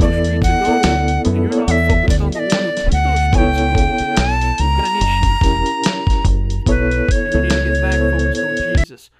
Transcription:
0.00 E2 B3 E4 A4 D5, kick, closed hi-hat
0.25 closed hi-hat
0.42 F#5, kick, closed hi-hat
0.65 B3 E4 A4 D5, muted fingered electric bass stroke, closed hi-hat
0.83 D2, snare, closed hi-hat
1.08 closed hi-hat
1.25 F#2 B3 E4 A4 B4, closed hi-hat
1.49 B3 E4 A4 C#5, closed hi-hat
1.58 D5
1.68 E2 E5 F#5, closed hi-hat
1.90 kick, closed hi-hat
2.08 D2 D5, kick, snare, closed hi-hat
2.32 D#5, closed hi-hat
2.39 D5
2.50 snare, closed hi-hat
2.77 snare, closed hi-hat
2.92 D2 F#5, closed hi-hat
3.16 closed hi-hat
3.33 C#2 B3 E4 A4 C#5 G#5, kick, closed hi-hat
3.38 G5
3.58 closed hi-hat
3.75 kick, closed hi-hat
3.98 muted fingered electric bass stroke, closed hi-hat
4.17 B1 A5, snare, closed hi-hat
4.41 closed hi-hat
4.58 C#2 A#5, closed hi-hat
4.85 closed hi-hat
5.01 F#1, closed hi-hat
5.23 kick, closed hi-hat
5.41 E1 C#4 E4 G4 A#4, kick, snare, closed hi-hat
5.66 closed hi-hat
5.84 snare, closed hi-hat
6.07 kick, snare, closed hi-hat
6.25 F#1, kick, closed hi-hat
6.50 closed hi-hat
6.66 B1 B3 E4 A4 B4 C#5, kick, closed hi-hat
6.91 closed hi-hat
7.09 C#5, kick, closed hi-hat
7.32 C#2 B3 E4 A4 C#5, closed hi-hat
7.50 snare, closed hi-hat
7.75 closed hi-hat
7.92 B3 E4 A4 C5, closed hi-hat
8.01 C#5
8.19 closed hi-hat
8.35 C#5, closed hi-hat
8.57 muted fingered electric bass stroke, closed hi-hat
8.75 C#2 E5, kick, snare, closed hi-hat

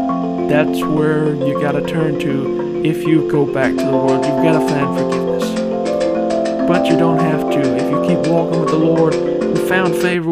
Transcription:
Already playing: F5
0.09 F3
0.23 A4
0.38 F4
0.52 C4
0.68 A4
0.82 F3
0.97 A4
1.26 A4
1.41 C5
1.55 F3
1.71 B4
1.85 D3
2.00 F4
2.15 D4
2.29 A3
2.46 F4
2.59 D3
2.74 F4
3.05 F4
3.19 A4
3.34 D3
3.48 G4
3.62 C4, maracas
3.78 C4 E5, maracas
3.93 C5 A5
4.07 G4 F5, maracas
4.22 G4 E5, maracas
4.37 C4 A5
4.52 A4 G5, maracas
4.67 F3, maracas
4.82 F3 A4
4.96 G4 C5, maracas
5.12 F3 C4, maracas
5.27 B4
5.42 A3 C5, maracas
5.56 A3 C5, maracas
5.71 A4 F5
5.85 E4 D5, maracas
6.01 E4 C5, maracas
6.15 A3 F5
6.30 E5, maracas
6.44 C4, maracas
6.59 C4 E5
6.74 D5 G5, maracas
6.89 C4 G4, maracas
7.04 F5
7.18 F3 G5, maracas
7.33 F3 A4
7.48 F4 D5
7.63 C4 B4, maracas
7.79 C4, maracas
7.93 F3 D5
8.08 A4 C5, maracas
8.24 C4, maracas
8.38 A4
8.52 G4 C5, maracas
8.67 F3 C4, maracas
8.81 B4
8.96 D3 C5, maracas
9.11 D3 F4, maracas
9.26 D4 B4
9.41 A3 G4, maracas
9.55 A3 F4, maracas
9.71 D3 B4
9.85 F4 A4, maracas
10.00 A3, maracas

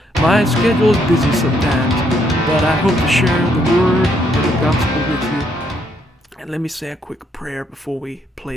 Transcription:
0.16 E1 E2 B2, kick, crash
0.26 E1 E2 B2
0.36 E1 E2 B2
0.55 A#1 A#2 F3, snare, crash
0.65 E1 E2 B2
0.75 E1 E2 B2
0.85 E1 E2 B2
0.94 F1 F2 C3, kick, crash
1.05 E1 E2 B2
1.14 E1 E2 B2
1.23 D2 D3 A3, kick
1.32 E1 E2 B2, snare, crash
1.53 E1 E2 B2
1.62 E1 E2 B2, kick
1.71 E1 E2 B2, kick, crash
1.81 E1 E2 B2
1.91 B1 B2 F#3, kick
2.01 E1 E2 B2
2.10 E1 E2 B2, snare, crash
2.20 E1 E2 B2
2.29 A1 A2 E3 A3, kick
2.49 crash
2.58 G1 G2 D3 G3, kick
2.78 E1 E2 B2
2.88 snare, crash
2.97 E1 E2 B2, kick
3.07 E1 E2 B2
3.26 E1 E2 B2, kick, crash
3.37 E1 E2 B2
3.46 E1 E2 B2
3.65 A#1 A#2 F3, snare, crash
3.75 E1 E2 B2
3.85 E1 E2 B2
3.94 E1 E2 B2
4.04 F1 F2 C3, kick, crash
4.13 E1 E2 B2
4.23 E1 E2 B2
4.34 D2 D3 A3, kick
4.42 E1 E2 B2, snare, crash
4.62 E1 E2 B2
4.72 E1 E2 B2, kick
4.81 C2 C3 G3 C4, kick, crash
5.21 B1 B2 F#3 B3, snare, crash
5.40 E1 E2 B2, kick
5.50 F1 F2 C3 F3
5.60 crash
5.70 E1 E2 B2, kick
5.78 A1 A2 E3 A3
5.98 B1 B2 F#3 B3, high tom
6.18 E1 E2 B2 E3, kick

